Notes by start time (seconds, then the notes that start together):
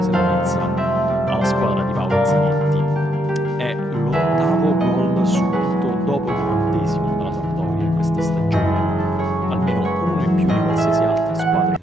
Already playing: D#2 A#2 F#3 A#3 C#4 D#4 F#4 A#4 C#5 D#5 F#5 A#5
0.13 F2 A4 C5 F5
0.30 C3
0.46 G3
0.61 A3
0.77 C4 E5
0.95 A3
1.09 G3
1.27 C3 D5
1.41 G3 G4 A4 C5
1.61 A3
1.78 G3
1.95 C3
2.10 G2 A#4 D5 F5
2.28 D3
2.46 G3
2.61 D3
2.79 A#3
2.96 G4
3.13 A#3
3.29 G4
3.45 A#3
3.62 G4
3.78 G3
3.94 D3
4.12 E2 G#4 B4 E5
4.31 B2
4.47 F#3
4.65 G#3
4.80 B3 D#5
4.98 G#3
5.17 F#3
5.34 B2 C#5
5.52 F#3 F#4 G#4 B4
5.71 G#3
5.88 F#3
6.08 B2
6.27 C#2 E4 G#4 C#5
6.46 G#2
6.67 E3
6.88 G#3
7.07 B3
7.25 G#3
7.43 E3
7.62 G#2
7.80 E3
7.99 G#3
8.18 E3 B4
8.37 G#2
8.52 F#1 F#2 D#5
8.76 G#4
8.98 A4
9.19 G#4 C#5
9.42 F#3
9.62 G#3
9.67 B4
9.84 F#3 C#5
10.06 E3
10.27 F#3
10.48 A1 A2 D#5
10.70 G#4
10.78 E5
10.91 A4
11.10 G#4
11.29 E3
11.39 F#5
11.52 F#3